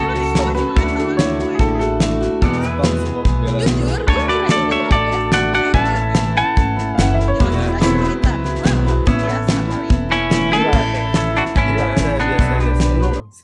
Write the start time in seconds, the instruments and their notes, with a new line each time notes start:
Already playing: upright bass C#2, steel-string acoustic guitar F#3 A3 C#4 F#4, clean electric guitar F#4 A4, pedal steel guitar A4 C#5 F#5
0.14 steel-string acoustic guitar F#3 A3 C#4 F#4, snare
0.35 steel-string acoustic guitar F#2 C#3 F#3 A3 C#4 F#4, snare, hi-hat pedal
0.55 steel-string acoustic guitar F#3 A3 C#4 F#4, upright piano B4, snare
0.76 upright bass D2, steel-string acoustic guitar D3 A3 E4 F#4, pedal steel guitar C#4 A4 F#5, kick, snare
0.87 snare
0.96 pedal steel guitar D4, steel-string acoustic guitar E4 F#4, upright piano A4, snare
1.01 steel-string acoustic guitar A3
1.17 steel-string acoustic guitar D3 A3 E4 F#4, upright piano C#5, snare, hi-hat pedal
1.39 steel-string acoustic guitar A3 E4 F#4, snare
1.55 upright piano G#4
1.59 upright bass A1, steel-string acoustic guitar D3 A3 E4 F#4, upright piano A4, kick, snare
1.74 upright piano G#4
1.79 steel-string acoustic guitar E4 F#4, upright piano A4, snare
1.84 steel-string acoustic guitar A3
2.00 steel-string acoustic guitar D3 A3 E4 F#4, snare, hi-hat pedal
2.20 steel-string acoustic guitar A3 E4 F#4, snare
2.42 steel-string acoustic guitar E2 B2 E3 G#3 B3 G#4, upright bass E2, pedal steel guitar A4 D5 F#5, kick, snare
2.52 snare
2.62 steel-string acoustic guitar E3 G#3 B3 G#4, snare
2.67 pedal steel guitar B4 E5 G#5
2.82 steel-string acoustic guitar E2 B2 E3 G#3 B3 G#4, snare, hi-hat pedal
3.04 steel-string acoustic guitar E3 G#3 B3 G#4, snare
3.25 upright bass B1, steel-string acoustic guitar E3 G#3 B3 G#4, kick, snare
3.46 steel-string acoustic guitar E3 G#3 B3 G#4, snare
3.65 steel-string acoustic guitar E2 B2 E3 G#3 B3 G#4, snare, hi-hat pedal
3.87 steel-string acoustic guitar E3 G#3 B3 G#4, snare
4.07 upright bass D2, steel-string acoustic guitar D3 A3 D4 F#4, clean electric guitar A4 C#5, pedal steel guitar B4 D5 G#5, kick, snare
4.19 snare
4.28 steel-string acoustic guitar A3 D4 F#4, pedal steel guitar A4, clean electric guitar B4 D5, snare
4.34 pedal steel guitar F#5
4.48 steel-string acoustic guitar D3 A3 D4 F#4, clean electric guitar A4 D5, snare, hi-hat pedal
4.69 steel-string acoustic guitar A3 D4 F#4, clean electric guitar C#5 E5, snare
4.90 upright bass A1, steel-string acoustic guitar D3 A3 D4 F#4, clean electric guitar A4 D5, kick, snare
5.11 steel-string acoustic guitar A3 D4 F#4, snare
5.32 steel-string acoustic guitar D3 A3 D4 F#4, clean electric guitar D5 F#5, snare, hi-hat pedal
5.53 steel-string acoustic guitar A3 D4 F#4, clean electric guitar D5 F#5, snare
5.73 upright bass A1, steel-string acoustic guitar A2 E3 A3 C#4 E4, pedal steel guitar A4 D5 F#5, clean electric guitar E5 A5, kick, snare
5.84 snare
5.93 steel-string acoustic guitar A3 C#4 E4, pedal steel guitar C#5, snare
6.01 pedal steel guitar E5
6.14 steel-string acoustic guitar A2 E3 A3 C#4 E4, snare, hi-hat pedal
6.36 steel-string acoustic guitar C#4 E4, clean electric guitar F#5 A5, snare
6.40 steel-string acoustic guitar A3
6.56 upright bass G#1, steel-string acoustic guitar E3 A3 C#4 E4, kick, snare
6.76 steel-string acoustic guitar A3 C#4 E4, snare
6.92 upright piano F5, clean electric guitar G#5
6.97 upright bass F#1, steel-string acoustic guitar A2 E3 A3 C#4 E4, upright piano F#5, snare, hi-hat pedal
7.14 steel-string acoustic guitar E4, upright piano E5
7.20 steel-string acoustic guitar A3 C#4, snare
7.28 upright piano C#5
7.39 upright bass E1, steel-string acoustic guitar E2 B2 F#3 G#3 B3 E4, upright piano B4, kick, snare
7.51 upright piano F#4, snare
7.59 steel-string acoustic guitar F#3 G#3 B3 E4, snare
7.69 upright piano E4
7.80 steel-string acoustic guitar E2 B2 F#3 G#3 B3 E4, upright piano C4 E4, pedal steel guitar A4 C#5 E5, snare, hi-hat pedal
8.01 steel-string acoustic guitar F#3 G#3 B3 E4, pedal steel guitar G#4, snare
8.08 pedal steel guitar B4
8.22 upright bass C#2, steel-string acoustic guitar F#3 G#3 B3 E4, kick, snare
8.44 steel-string acoustic guitar F#3 G#3 B3 E4, snare
8.55 snare
8.63 upright bass B1, steel-string acoustic guitar E2 B2 F#3 G#3 B3 E4, snare, hi-hat pedal
8.85 steel-string acoustic guitar F#3 G#3 B3 E4, snare
9.06 upright bass A1, steel-string acoustic guitar A2 E3 B3 C#4 E4, pedal steel guitar G#4 C#5 E5, kick, snare
9.18 snare
9.27 steel-string acoustic guitar B3 C#4 E4, pedal steel guitar A4, snare
9.47 steel-string acoustic guitar A2 E3 B3 C#4 E4, snare, hi-hat pedal
9.68 steel-string acoustic guitar B3 C#4 E4, snare
9.88 upright bass E1, steel-string acoustic guitar E3 B3 C#4 E4, kick, snare
10.09 steel-string acoustic guitar B3 C#4 E4, clean electric guitar C#4 E4, snare
10.30 steel-string acoustic guitar A2 E3 B3 C#4 E4, snare, hi-hat pedal
10.51 steel-string acoustic guitar C#4 E4, clean electric guitar E4 A4, snare
10.55 steel-string acoustic guitar B3
10.72 upright bass A1, steel-string acoustic guitar A2 E3 A3 C#4 E4, kick, snare, crash
10.92 steel-string acoustic guitar C#4 E4, snare
10.96 steel-string acoustic guitar A3
11.12 steel-string acoustic guitar E3 A3 C#4 E4, pedal steel guitar A4, snare, hi-hat pedal
11.17 pedal steel guitar C#5 E5
11.33 steel-string acoustic guitar A3 C#4 E4, clean electric guitar D4, snare
11.38 clean electric guitar F#4
11.45 snare
11.55 upright bass G#1, steel-string acoustic guitar A2 E3 A3 C#4 E4, clean electric guitar C#4 E4, kick, snare
11.76 steel-string acoustic guitar A3 C#4 E4, snare
11.97 upright bass A1, steel-string acoustic guitar E3 A3 C#4 E4, snare, hi-hat pedal
12.17 steel-string acoustic guitar A3 C#4 E4, clean electric guitar B3 D4, snare
12.38 upright bass B1, steel-string acoustic guitar B3 D4 G4 B4, pedal steel guitar A4 C#5 E5, kick, snare
12.59 steel-string acoustic guitar D4 G4 B4, snare
12.64 pedal steel guitar G4 B4 D5
12.79 steel-string acoustic guitar B3 D4 G4 B4, snare, hi-hat pedal
13.00 steel-string acoustic guitar D4 G4 B4, snare
13.12 snare